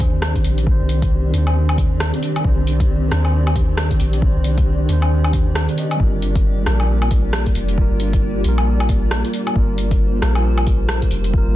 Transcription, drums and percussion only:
0.00 kick, closed hi-hat
0.22 cross-stick
0.36 kick, closed hi-hat
0.44 closed hi-hat
0.58 closed hi-hat
0.67 kick
0.89 closed hi-hat
1.02 kick, closed hi-hat
1.34 closed hi-hat
1.47 low woodblock
1.69 low woodblock
1.78 kick, closed hi-hat
2.00 cross-stick
2.14 closed hi-hat
2.23 closed hi-hat
2.36 closed hi-hat, low woodblock
2.44 kick
2.67 closed hi-hat
2.80 kick, closed hi-hat
3.12 cross-stick, closed hi-hat
3.25 low woodblock
3.47 low woodblock
3.56 kick, closed hi-hat
3.77 cross-stick
3.91 kick, closed hi-hat
4.00 closed hi-hat
4.13 closed hi-hat
4.22 kick
4.44 closed hi-hat
4.58 kick, closed hi-hat
4.89 closed hi-hat
5.02 low woodblock
5.24 low woodblock
5.33 kick, closed hi-hat
5.55 cross-stick
5.69 closed hi-hat
5.78 closed hi-hat
5.91 closed hi-hat, low woodblock
6.00 kick
6.22 closed hi-hat
6.36 kick, closed hi-hat
6.66 cross-stick, closed hi-hat
6.80 low woodblock
7.02 low woodblock
7.11 kick, closed hi-hat
7.33 cross-stick
7.46 kick, closed hi-hat
7.55 closed hi-hat
7.69 closed hi-hat
7.78 kick
8.00 closed hi-hat
8.13 kick, closed hi-hat
8.44 closed hi-hat
8.58 low woodblock
8.80 low woodblock
8.89 kick, closed hi-hat
9.11 cross-stick
9.25 closed hi-hat
9.34 closed hi-hat
9.47 closed hi-hat, low woodblock
9.56 kick
9.78 closed hi-hat
9.91 kick, closed hi-hat
10.22 cross-stick, closed hi-hat
10.35 low woodblock
10.58 low woodblock
10.67 kick, closed hi-hat
10.89 cross-stick
11.02 kick, closed hi-hat
11.11 closed hi-hat
11.24 closed hi-hat
11.34 kick

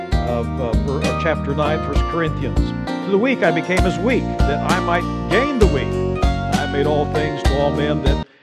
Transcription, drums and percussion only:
0.12 kick, closed hi-hat
0.43 closed hi-hat
0.73 kick, closed hi-hat
1.04 snare, closed hi-hat
1.35 closed hi-hat
1.65 closed hi-hat
1.96 kick, closed hi-hat
2.27 closed hi-hat
2.57 kick, closed hi-hat
3.78 kick, clap, crash
3.94 clap
4.09 clap, ride
4.40 kick, ride
4.70 snare, clap, ride
5.01 ride
5.32 ride
5.62 kick, clap, ride
5.77 clap
5.92 clap, ride
6.23 kick, ride
6.53 snare, clap, ride
6.84 ride
7.15 ride
7.46 kick, clap, ride
7.60 clap
7.76 clap, ride
8.07 kick, ride

